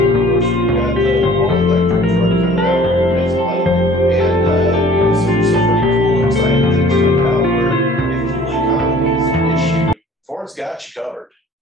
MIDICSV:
0, 0, Header, 1, 5, 480
1, 0, Start_track
1, 0, Key_signature, -1, "major"
1, 0, Tempo, 540541
1, 1332, Time_signature, 4, 2, 24, 8
1, 8817, End_track
2, 0, Start_track
2, 0, Title_t, "Electric slide guitar"
2, 0, Program_c, 0, 29
2, 0, Note_on_c, 0, 67, 78
2, 365, Note_off_c, 0, 67, 0
2, 369, Note_on_c, 0, 65, 74
2, 817, Note_off_c, 0, 65, 0
2, 855, Note_on_c, 0, 67, 76
2, 1320, Note_off_c, 0, 67, 0
2, 1324, Note_on_c, 0, 69, 78
2, 1803, Note_off_c, 0, 69, 0
2, 1807, Note_on_c, 0, 70, 82
2, 2285, Note_off_c, 0, 70, 0
2, 2289, Note_on_c, 0, 72, 86
2, 3239, Note_off_c, 0, 72, 0
2, 3249, Note_on_c, 0, 72, 92
2, 3733, Note_on_c, 0, 69, 83
2, 3745, Note_off_c, 0, 72, 0
2, 4204, Note_off_c, 0, 69, 0
2, 4208, Note_on_c, 0, 67, 74
2, 4686, Note_off_c, 0, 67, 0
2, 4690, Note_on_c, 0, 65, 76
2, 5176, Note_on_c, 0, 67, 79
2, 5185, Note_off_c, 0, 65, 0
2, 5640, Note_off_c, 0, 67, 0
2, 5644, Note_on_c, 0, 69, 83
2, 6137, Note_on_c, 0, 67, 73
2, 6143, Note_off_c, 0, 69, 0
2, 6581, Note_off_c, 0, 67, 0
2, 6611, Note_on_c, 0, 65, 81
2, 6853, Note_off_c, 0, 65, 0
2, 6856, Note_on_c, 0, 64, 67
2, 8499, Note_off_c, 0, 64, 0
2, 8817, End_track
3, 0, Start_track
3, 0, Title_t, "Clean electric guitar"
3, 0, Program_c, 1, 27
3, 0, Note_on_c, 1, 46, 64
3, 0, Note_on_c, 1, 61, 48
3, 0, Note_on_c, 1, 65, 46
3, 0, Note_on_c, 1, 72, 53
3, 122, Note_off_c, 1, 65, 0
3, 126, Note_on_c, 1, 65, 52
3, 365, Note_off_c, 1, 72, 0
3, 369, Note_on_c, 1, 72, 55
3, 605, Note_off_c, 1, 65, 0
3, 608, Note_on_c, 1, 65, 41
3, 839, Note_off_c, 1, 61, 0
3, 850, Note_on_c, 1, 61, 50
3, 1092, Note_off_c, 1, 72, 0
3, 1095, Note_on_c, 1, 72, 59
3, 1326, Note_on_c, 1, 53, 69
3, 1331, Note_off_c, 1, 46, 0
3, 1379, Note_off_c, 1, 61, 0
3, 1568, Note_on_c, 1, 60, 45
3, 2046, Note_off_c, 1, 65, 0
3, 2050, Note_on_c, 1, 64, 54
3, 2283, Note_off_c, 1, 72, 0
3, 2286, Note_on_c, 1, 69, 59
3, 2513, Note_off_c, 1, 64, 0
3, 2523, Note_on_c, 1, 64, 49
3, 2753, Note_off_c, 1, 60, 0
3, 2757, Note_on_c, 1, 60, 52
3, 2995, Note_off_c, 1, 69, 0
3, 3005, Note_on_c, 1, 69, 58
3, 3237, Note_off_c, 1, 53, 0
3, 3240, Note_on_c, 1, 53, 70
3, 3482, Note_off_c, 1, 60, 0
3, 3485, Note_on_c, 1, 60, 49
3, 3714, Note_off_c, 1, 69, 0
3, 3724, Note_on_c, 1, 69, 55
3, 3954, Note_off_c, 1, 64, 0
3, 3965, Note_on_c, 1, 64, 53
3, 4191, Note_off_c, 1, 69, 0
3, 4202, Note_on_c, 1, 69, 59
3, 4449, Note_off_c, 1, 64, 0
3, 4677, Note_off_c, 1, 60, 0
3, 4681, Note_on_c, 1, 60, 51
3, 4911, Note_off_c, 1, 69, 0
3, 4921, Note_on_c, 1, 69, 60
3, 5159, Note_on_c, 1, 46, 69
3, 5215, Note_off_c, 1, 69, 0
3, 5402, Note_off_c, 1, 60, 0
3, 5405, Note_on_c, 1, 61, 51
3, 5649, Note_on_c, 1, 72, 55
3, 5887, Note_on_c, 1, 65, 53
3, 6116, Note_off_c, 1, 72, 0
3, 6120, Note_on_c, 1, 72, 57
3, 6348, Note_off_c, 1, 53, 0
3, 6370, Note_off_c, 1, 65, 0
3, 6594, Note_off_c, 1, 61, 0
3, 6605, Note_on_c, 1, 61, 52
3, 6839, Note_off_c, 1, 72, 0
3, 6842, Note_on_c, 1, 72, 56
3, 7079, Note_off_c, 1, 46, 0
3, 7082, Note_on_c, 1, 48, 69
3, 7137, Note_off_c, 1, 61, 0
3, 7326, Note_on_c, 1, 60, 53
3, 7561, Note_off_c, 1, 72, 0
3, 7565, Note_on_c, 1, 69, 57
3, 7807, Note_on_c, 1, 64, 57
3, 8044, Note_off_c, 1, 69, 0
3, 8047, Note_on_c, 1, 69, 62
3, 8281, Note_off_c, 1, 64, 0
3, 8285, Note_on_c, 1, 64, 49
3, 8516, Note_off_c, 1, 60, 0
3, 8519, Note_on_c, 1, 60, 51
3, 8767, Note_off_c, 1, 69, 0
3, 8771, Note_on_c, 1, 69, 65
3, 8817, Note_off_c, 1, 48, 0
3, 8817, Note_off_c, 1, 60, 0
3, 8817, Note_off_c, 1, 64, 0
3, 8817, Note_off_c, 1, 69, 0
3, 8817, End_track
4, 0, Start_track
4, 0, Title_t, "Analog synth pad"
4, 0, Program_c, 2, 89
4, 0, Note_on_c, 2, 49, 70
4, 0, Note_on_c, 2, 58, 71
4, 0, Note_on_c, 2, 61, 68
4, 0, Note_on_c, 2, 65, 82
4, 1295, Note_off_c, 2, 58, 0
4, 1297, Note_off_c, 2, 49, 0
4, 1297, Note_off_c, 2, 65, 0
4, 1307, Note_off_c, 2, 61, 0
4, 1320, Note_on_c, 2, 55, 69
4, 1325, Note_on_c, 2, 64, 72
4, 1325, Note_on_c, 2, 67, 79
4, 1328, Note_on_c, 2, 53, 77
4, 3229, Note_off_c, 2, 64, 0
4, 3257, Note_on_c, 2, 62, 73
4, 5131, Note_off_c, 2, 55, 0
4, 5133, Note_off_c, 2, 67, 0
4, 5135, Note_off_c, 2, 53, 0
4, 5156, Note_off_c, 2, 62, 0
4, 5172, Note_on_c, 2, 72, 66
4, 5175, Note_on_c, 2, 49, 70
4, 5175, Note_on_c, 2, 58, 64
4, 5178, Note_on_c, 2, 65, 83
4, 7073, Note_off_c, 2, 72, 0
4, 7074, Note_off_c, 2, 49, 0
4, 7076, Note_off_c, 2, 65, 0
4, 7079, Note_on_c, 2, 57, 70
4, 7079, Note_on_c, 2, 64, 88
4, 7080, Note_on_c, 2, 50, 77
4, 8817, Note_off_c, 2, 50, 0
4, 8817, Note_off_c, 2, 57, 0
4, 8817, Note_off_c, 2, 58, 0
4, 8817, Note_off_c, 2, 64, 0
4, 8817, End_track
5, 0, Start_track
5, 0, Title_t, "Analog synth bass"
5, 0, Program_c, 3, 38
5, 0, Note_on_c, 3, 34, 92
5, 100, Note_off_c, 3, 34, 0
5, 128, Note_on_c, 3, 34, 88
5, 586, Note_off_c, 3, 34, 0
5, 609, Note_on_c, 3, 37, 87
5, 1067, Note_off_c, 3, 37, 0
5, 1091, Note_on_c, 3, 31, 75
5, 1320, Note_off_c, 3, 31, 0
5, 1333, Note_on_c, 3, 29, 81
5, 1675, Note_off_c, 3, 29, 0
5, 1692, Note_on_c, 3, 33, 87
5, 2047, Note_on_c, 3, 36, 94
5, 2060, Note_off_c, 3, 33, 0
5, 2506, Note_off_c, 3, 36, 0
5, 2526, Note_on_c, 3, 29, 88
5, 2985, Note_off_c, 3, 29, 0
5, 3249, Note_on_c, 3, 29, 87
5, 3935, Note_off_c, 3, 29, 0
5, 3965, Note_on_c, 3, 29, 88
5, 4424, Note_off_c, 3, 29, 0
5, 4449, Note_on_c, 3, 33, 73
5, 4906, Note_off_c, 3, 33, 0
5, 4927, Note_on_c, 3, 33, 81
5, 5158, Note_off_c, 3, 33, 0
5, 5169, Note_on_c, 3, 34, 94
5, 5513, Note_off_c, 3, 34, 0
5, 5528, Note_on_c, 3, 37, 96
5, 5872, Note_off_c, 3, 37, 0
5, 5890, Note_on_c, 3, 41, 84
5, 6347, Note_off_c, 3, 41, 0
5, 6373, Note_on_c, 3, 34, 83
5, 6829, Note_off_c, 3, 34, 0
5, 7092, Note_on_c, 3, 36, 94
5, 7777, Note_off_c, 3, 36, 0
5, 7809, Note_on_c, 3, 36, 86
5, 8267, Note_off_c, 3, 36, 0
5, 8293, Note_on_c, 3, 40, 86
5, 8749, Note_off_c, 3, 40, 0
5, 8776, Note_on_c, 3, 31, 83
5, 8817, Note_off_c, 3, 31, 0
5, 8817, End_track
0, 0, End_of_file